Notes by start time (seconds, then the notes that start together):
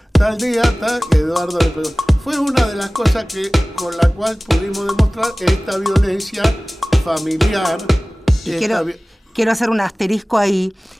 0.15 kick, closed hi-hat, cabasa
0.39 open hi-hat, cabasa
0.54 closed hi-hat, cabasa
0.64 kick, snare, closed hi-hat, cabasa
0.88 open hi-hat, cabasa
1.02 closed hi-hat, cabasa, high woodblock
1.12 kick, closed hi-hat, cabasa
1.36 open hi-hat, cabasa, high woodblock
1.50 closed hi-hat, cabasa
1.60 kick, snare, closed hi-hat, cabasa
1.84 open hi-hat, cabasa
1.99 closed hi-hat, cabasa, high woodblock
2.09 kick, closed hi-hat, cabasa
2.33 open hi-hat, cabasa
2.47 closed hi-hat, cabasa
2.57 kick, snare, closed hi-hat, cabasa
2.81 open hi-hat, cabasa
2.96 closed hi-hat, cabasa, high woodblock
3.06 kick, snare, closed hi-hat, cabasa
3.30 open hi-hat, cabasa
3.44 closed hi-hat, cabasa
3.54 kick, snare, closed hi-hat, cabasa
3.78 open hi-hat, cabasa, high woodblock
3.92 closed hi-hat, cabasa
4.02 kick, closed hi-hat, cabasa
4.26 open hi-hat, cabasa
4.41 closed hi-hat, cabasa
4.51 kick, snare, closed hi-hat, cabasa
4.74 open hi-hat, cabasa
4.89 closed hi-hat, cabasa, high woodblock
4.99 kick, closed hi-hat, cabasa
5.23 open hi-hat, cabasa, high woodblock
5.37 closed hi-hat, cabasa
5.47 kick, snare, closed hi-hat, cabasa
5.71 open hi-hat, cabasa
5.86 closed hi-hat, cabasa, high woodblock
5.96 kick, closed hi-hat, cabasa
6.20 open hi-hat, cabasa
6.34 closed hi-hat, cabasa
6.44 kick, snare, closed hi-hat, cabasa
6.68 open hi-hat, cabasa
6.82 closed hi-hat, cabasa, high woodblock
6.93 kick, snare, closed hi-hat, cabasa
7.17 open hi-hat, cabasa
7.31 closed hi-hat, cabasa
7.41 kick, snare, closed hi-hat, cabasa
7.55 cabasa
7.65 open hi-hat, cabasa, high woodblock
7.79 closed hi-hat, cabasa
7.89 kick, snare
8.28 kick, crash